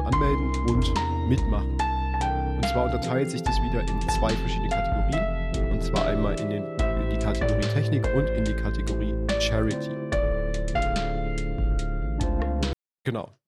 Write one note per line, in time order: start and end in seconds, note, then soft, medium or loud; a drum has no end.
0.00 0.14 C#3 medium
0.00 0.14 G#3 medium
0.00 0.14 D#4 medium
0.00 0.14 F4 medium
0.00 0.14 B4 medium
0.00 0.15 G#5 loud
0.10 0.72 C2 loud
0.10 0.60 C3 medium
0.10 0.61 C4 medium
0.10 0.61 D4 medium
0.10 0.62 E4 medium
0.10 0.98 C6 loud
0.10 kick loud
0.10 closed hi-hat medium
0.15 0.63 A#4 loud
0.54 closed hi-hat medium
0.68 closed hi-hat medium
0.72 1.35 E2 medium
0.72 1.88 C3 medium
0.72 1.88 C4 medium
0.72 1.89 D4 medium
0.72 1.90 E4 medium
0.72 kick medium
0.77 1.90 A#4 medium
0.82 closed hi-hat medium
0.96 1.82 A#5 loud
0.96 snare loud
0.96 closed hi-hat medium
1.37 3.00 C2 loud
1.37 kick loud
1.37 closed hi-hat medium
1.79 2.12 A5 loud
1.79 closed hi-hat medium
2.14 2.21 A5 medium
2.18 3.03 C3 medium
2.18 3.03 E3 medium
2.18 3.02 C4 medium
2.18 3.04 D4 medium
2.18 2.64 G5 loud
2.18 closed hi-hat medium
2.23 2.28 A4 medium
2.30 3.09 A#4 medium
2.63 3.48 F5 medium
2.63 snare loud
2.63 closed hi-hat medium
3.02 3.87 E3 medium
3.02 3.86 F3 medium
3.02 3.87 C4 medium
3.02 3.88 G4 medium
3.02 closed hi-hat medium
3.07 3.89 A4 medium
3.46 4.06 F1 loud
3.46 4.05 A5 loud
3.46 kick loud
3.46 closed hi-hat medium
3.88 5.35 G4 medium
3.88 closed hi-hat medium
4.01 closed hi-hat medium
4.06 4.88 F1 loud
4.06 5.23 E3 medium
4.06 5.21 F3 medium
4.06 5.22 C4 medium
4.06 5.23 G4 medium
4.06 4.73 A5 loud
4.06 kick loud
4.11 5.24 A4 medium
4.15 closed hi-hat medium
4.29 snare loud
4.29 closed hi-hat medium
4.71 5.14 F5 medium
4.71 closed hi-hat medium
4.92 5.52 F1 loud
4.92 kick loud
5.12 5.94 E5 loud
5.12 closed hi-hat medium
5.52 6.34 E1 loud
5.52 5.95 F3 medium
5.52 5.96 C4 medium
5.52 5.94 E4 medium
5.52 5.94 G4 medium
5.52 kick medium
5.52 closed hi-hat medium
5.57 5.97 A4 medium
5.94 6.61 E3 medium
5.94 7.17 D4 medium
5.94 6.62 E4 medium
5.94 6.62 G4 medium
5.94 6.63 G#4 medium
5.94 6.63 C5 medium
5.94 6.75 E5 medium
5.94 snare loud
5.94 closed hi-hat medium
5.98 6.64 D5 medium
6.38 closed hi-hat medium
6.77 7.39 A1 loud
6.77 7.27 A2 loud
6.77 7.28 A3 loud
6.77 7.28 E4 medium
6.77 7.29 G4 medium
6.77 7.44 E5 medium
6.77 kick loud
6.77 closed hi-hat medium
6.82 7.29 C5 loud
7.21 closed hi-hat medium
7.35 closed hi-hat medium
7.39 8.55 A2 medium
7.39 8.02 A2 loud
7.39 8.55 A3 medium
7.39 8.56 E4 medium
7.39 8.57 G4 medium
7.39 8.06 D5 medium
7.39 kick medium
7.44 8.57 A4 medium
7.49 closed hi-hat medium
7.62 snare loud
7.62 closed hi-hat medium
8.04 9.67 A1 loud
8.04 8.83 C5 medium
8.04 kick loud
8.04 closed hi-hat medium
8.46 closed hi-hat medium
8.85 9.70 A2 medium
8.85 9.69 A3 medium
8.85 9.70 E4 medium
8.85 9.71 G4 medium
8.85 closed hi-hat medium
8.90 9.72 C5 medium
9.29 10.11 D5 medium
9.29 snare loud
9.29 closed hi-hat medium
9.69 10.53 D3 medium
9.69 10.54 A3 medium
9.69 11.18 C4 medium
9.69 10.54 E4 medium
9.69 10.55 F4 medium
9.69 closed hi-hat medium
9.73 10.55 C5 medium
9.96 11.42 G4 medium
10.12 10.73 D1 loud
10.12 10.77 D5 medium
10.12 kick loud
10.12 closed hi-hat medium
10.22 11.65 A4 medium
10.54 closed hi-hat soft
10.68 closed hi-hat medium
10.73 11.55 D1 loud
10.73 11.88 D3 medium
10.73 11.89 A3 medium
10.73 11.89 D4 medium
10.73 11.90 F4 medium
10.73 12.59 F5 loud
10.73 kick medium
10.77 10.83 G#4 medium
10.82 11.94 A4 medium
10.82 closed hi-hat medium
10.96 snare loud
10.96 closed hi-hat medium
11.38 closed hi-hat medium
11.58 12.02 D1 loud
11.58 kick loud
11.79 closed hi-hat medium
12.00 12.20 A1 loud
12.18 12.73 C#2 loud
12.18 12.62 A3 medium
12.18 12.73 C4 medium
12.18 12.62 C4 medium
12.18 12.61 D4 medium
12.18 12.62 F4 medium
12.18 12.42 A5 loud
12.18 kick medium
12.18 closed hi-hat medium
12.23 12.64 C5 medium
12.40 12.73 F5 medium
12.40 cross-stick medium
12.60 12.73 C#3 loud
12.60 12.73 G#3 medium
12.60 12.73 D#4 medium
12.60 12.73 F4 medium
12.60 snare loud
12.60 closed hi-hat medium
12.65 12.73 B4 loud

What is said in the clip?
anmelden und mitmachen. Und zwar unterteilt sich das wieder in zwei verschiedene Kategorien. Und zwar einmal in, den, in die Kategorie Technik und in die Kategorie Charity. Genau.